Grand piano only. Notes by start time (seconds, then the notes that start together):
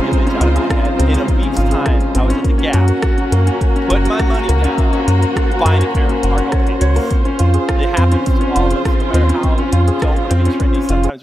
Already playing: C4 C#4 F4 G#4
0.12 C4
0.26 C#4
0.41 F4
0.56 G#4
0.70 F4
0.85 C#4
0.98 C4
1.13 C#4
1.29 C4
1.43 C#4
1.57 F4
1.72 G#4
1.86 F4
2.01 C#4
2.15 C4
2.30 C#4
2.44 A#3
2.58 C#4
2.73 F#4
2.89 A#4
3.03 F#4
3.18 C#4
3.32 A#3
3.47 C#4
3.61 A#3
3.76 C#4
3.90 F#4
4.05 A#4
4.19 F#4
4.34 C#4
4.49 A#3
4.64 C#4
4.79 A#3
4.93 C#4
5.07 F#4
5.22 A#4
5.36 F#4
5.50 C#4
5.65 A#3
5.79 C#4
5.94 A#3
6.09 C#4
6.24 F#5
6.38 C#4
6.52 C#5
6.67 F#4
6.82 C#5
6.96 A#3
7.10 C4
7.25 C#4
7.39 F4
7.54 G#4
7.68 F4
7.83 C#4
7.97 C4
8.12 C#4
8.26 C4
8.41 C#4
8.55 F4
8.71 G#4
8.86 F4
9.00 C#4
9.14 C4
9.29 C#4
9.44 C4
9.58 C#4
9.73 F4
9.88 G#4
10.02 F4
10.17 C#4
10.31 C4
10.46 C#4
10.60 C4
10.75 C#4
10.90 F4
11.04 G#4